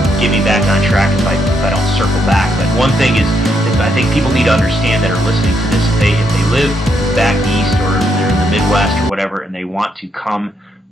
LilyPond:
<<
  \new Staff \with { instrumentName = "Soft synth lead" } { \time 4/4 \key g \lydian \tempo 4 = 105 d''2~ d''8 e''8 fis''8 fis''8~ | fis''8 e''4 r8 cis''8 cis''8 cis''8 e''8~ | e''4. r2 r8 | b'4 fis''4 fis''4 a''4 | }
  \new Staff \with { instrumentName = "String machine" } { \time 4/4 \key g \lydian << { b''1~ | b''1~ | b''1~ | b''1 | } \\ { <g' e''>1 | <a' cis''>1~ | <a' cis''>1 | <g' d''>1 | } >> }
  \new Staff \with { instrumentName = "Overdriven electric guitar" } { \time 4/4 \key g \lydian <g, d g b d'>4 <d g b d'>8 <g b d'>4 <g b d'>8 <d g b d'>4 | <a, e a cis' e'>4 <e a cis' e'>8 <a cis' e'>4 <a cis' e'>8 <e a cis' e'>4 | <a, e a cis' e'>4 <e a cis' e'>8 <a cis' e'>4 <a cis' e'>8 <e a cis' e'>4 | <g, d g b d'>4 <d g b d'>8 <g b d'>4 <g b d'>8 <d g b d'>4 | }
  \new Staff \with { instrumentName = "Overdriven electric guitar" } { \clef bass \time 4/4 \key g \lydian <g, d g b d'>1 | <a, e a cis' e'>1~ | <a, e a cis' e'>1 | <g, d g b d'>1 | }
  \new Staff \with { instrumentName = "Picked electric bass" } { \clef bass \time 4/4 \key g \lydian g,,4 g,,8 g,,8 g,,8 g,,8 g,,8 g,,8 | a,,8 a,,8 a,,8 a,,8 a,8 g,8 a,,8 e,8 | a,,4 a,,8 a,,8 a,,8 a,,8 a,,8 a,,8 | g,,8 g,,8 g,,8 g,,8 g,8 e,8 g,,8 d,8 | }
  \new DrumStaff \with { instrumentName = "Drums" } \drummode { \time 4/4 <cymc bd>16 sn16 cymc8 cymc8 <cymc bd>8 <cymc sn>8 <cymc bd>8 cymc8 cymc8 | <cymc bd>8 cymc8 cymc8 <cymc bd>8 <cymc sn>8 <cymc bd>8 cymc8 cymc8 | <cymc bd>16 sn16 cymc8 cymc8 <cymc bd>8 <cymc sn>8 <cymc bd>8 cymc8 cymc8 | <cymc bd>8 cymc8 cymc8 <cymc bd>8 <cymc sn>8 <cymc bd>8 cymc8 cymc8 | }
>>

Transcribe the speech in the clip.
get me back on track if I if I don't circle back. But one thing is that I think people need to understand that are listening to this if they if they live back east or if they're in the Midwest or whatever and they want to come